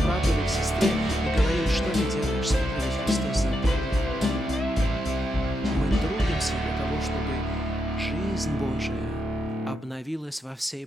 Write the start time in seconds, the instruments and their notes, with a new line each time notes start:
Already playing: picked electric bass D2, electric slide guitar D5
0.09 overdriven electric guitar A3 F#4
0.13 overdriven electric guitar D3
0.23 picked electric bass F#1, kick, closed hi-hat
0.38 overdriven electric guitar D3 A3 F#4
0.51 picked electric bass D1, overdriven electric guitar A2 D3 A3 F#4, closed hi-hat
0.79 picked electric bass D1, overdriven electric guitar D2 A2 D3 A3 F#4, electric slide guitar D5, snare, closed hi-hat, tambourine
0.95 overdriven electric guitar D3 A3 F#4
1.08 picked electric bass D1, overdriven electric guitar A2 D3 A3 F#4, closed hi-hat
1.23 overdriven electric guitar D3 A3 F#4, electric slide guitar C5
1.36 picked electric bass C2, overdriven electric guitar C3 G3 C4 E4 G4 C5, kick, crash
1.40 electric slide guitar B4
1.66 picked electric bass C2, kick, closed hi-hat
1.81 snare
1.94 picked electric bass C2, snare, closed hi-hat, tambourine
1.98 electric slide guitar A4
2.22 picked electric bass C2, closed hi-hat
2.28 electric slide guitar A4
2.49 picked electric bass C2, overdriven electric guitar C3 G3 C4 E4 G4 C5, kick, closed hi-hat
2.54 electric slide guitar C5
2.77 picked electric bass C2, closed hi-hat
2.83 electric slide guitar D5
2.99 electric slide guitar D5
3.06 picked electric bass C2, electric slide guitar E5, snare, closed hi-hat, tambourine
3.23 snare
3.36 picked electric bass G1, kick, closed hi-hat
3.53 electric slide guitar D5
3.63 picked electric bass C2, overdriven electric guitar C3 G3 C4 E4 G4 C5, kick, closed hi-hat
3.67 electric slide guitar C5
3.92 picked electric bass C2, kick, closed hi-hat
4.08 electric slide guitar B4
4.21 picked electric bass C2, electric slide guitar D5, snare, closed hi-hat, tambourine
4.49 picked electric bass C2, closed hi-hat
4.53 electric slide guitar E5
4.76 picked electric bass A1, overdriven electric guitar C3 G3 C4, kick, closed hi-hat
4.81 overdriven electric guitar E4 G4 C5
5.05 picked electric bass C2, closed hi-hat
5.34 picked electric bass C2, kick
5.63 picked electric bass C2, snare
5.77 kick
5.91 picked electric bass D1, overdriven electric guitar D2 A2 D3 A3, electric slide guitar D5, kick, snare
5.96 overdriven electric guitar F#4
6.19 picked electric bass D1, overdriven electric guitar D2 A2 D3 A3, electric slide guitar D5, kick, crash
6.23 overdriven electric guitar F#4